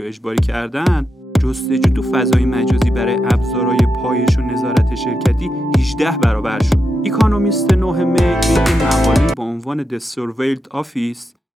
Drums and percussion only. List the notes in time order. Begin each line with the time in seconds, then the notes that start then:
0.38 kick
0.86 kick
1.35 kick
1.84 kick
2.33 kick
2.70 kick
2.82 kick
3.30 kick
3.79 kick
4.28 kick
4.77 kick
5.26 kick
5.74 kick
6.23 kick
6.60 kick
6.72 kick
7.21 kick
7.69 kick
8.18 kick, closed hi-hat
8.43 open hi-hat
8.55 closed hi-hat
8.67 kick, clap, closed hi-hat
8.80 closed hi-hat
8.91 open hi-hat
9.04 closed hi-hat
9.16 kick, closed hi-hat
9.29 closed hi-hat